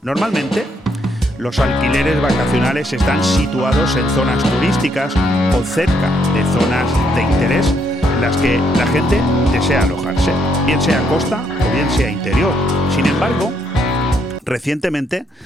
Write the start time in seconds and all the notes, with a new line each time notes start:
0.15 snare
0.33 snare
0.51 snare
0.86 mid tom
1.04 mid tom
1.20 G#3 C#4 C#5 F5, kick, closed hi-hat, maracas
1.57 C#2 C#3 G#3 C#4, kick, closed hi-hat
1.77 maracas
1.93 closed hi-hat, maracas
2.29 B1 B2 F#3 B3, snare, closed hi-hat, maracas
2.65 closed hi-hat, maracas
2.83 maracas
3.00 F#2 F#3 C#4 F#4, kick, closed hi-hat
3.19 maracas
3.36 kick, closed hi-hat, maracas
3.72 C#2 C#3 G#3 C#4, kick, closed hi-hat
3.91 maracas
4.08 closed hi-hat, maracas
4.43 B1 B2 F#3 B3, snare, closed hi-hat, maracas
4.80 closed hi-hat, maracas
4.99 maracas
5.15 F#2 F#3 C#4 F#4, kick, closed hi-hat
5.34 maracas
5.51 kick, closed hi-hat, maracas
5.86 F#1 F#2 C#3 F#3 F#5, kick, closed hi-hat
6.06 maracas
6.24 closed hi-hat, maracas
6.58 E1 E2 B2 E3, snare, closed hi-hat, maracas
6.94 E1 E2 B2 E3, kick, closed hi-hat, maracas
7.13 maracas
7.30 F#1 F#2 C#3 F#3, kick, closed hi-hat
7.48 maracas
7.65 kick, closed hi-hat, maracas
7.84 maracas
8.03 F#1 F#2 C#3 F#3, kick, closed hi-hat
8.37 closed hi-hat, maracas
8.74 E1 E2 B2 E3, snare, closed hi-hat
8.92 maracas
9.09 E1 E2 B2 E3, kick, closed hi-hat, maracas
9.27 maracas
9.45 F#1 F#2 C#3 F#3, kick, closed hi-hat
9.64 maracas
9.81 kick, closed hi-hat, maracas
10.16 F#1 F#2 C#3 F#3, kick, closed hi-hat
10.36 maracas
10.54 closed hi-hat, maracas
10.88 E1 E2 B2 E3, snare, closed hi-hat, maracas
11.25 closed hi-hat, maracas
11.43 maracas
11.60 B1 B2 F#3 B3, kick, closed hi-hat
11.97 kick, closed hi-hat, maracas
12.33 F#1 F#2 C#3 F#3, kick, closed hi-hat
12.51 maracas
12.69 closed hi-hat, maracas
13.03 E1 E2 B2 E3, snare, closed hi-hat, maracas
13.40 closed hi-hat, maracas
13.59 maracas
13.75 B1 B2 F#3 B3, kick, closed hi-hat
13.94 maracas
14.12 kick, closed hi-hat, maracas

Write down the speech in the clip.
Normalmente, los alquileres vacacionales están situados en zonas turísticas o cerca de zonas de interés en las que la gente desea alojarse, bien sea costa o bien sea interior. Sin embargo, Recientemente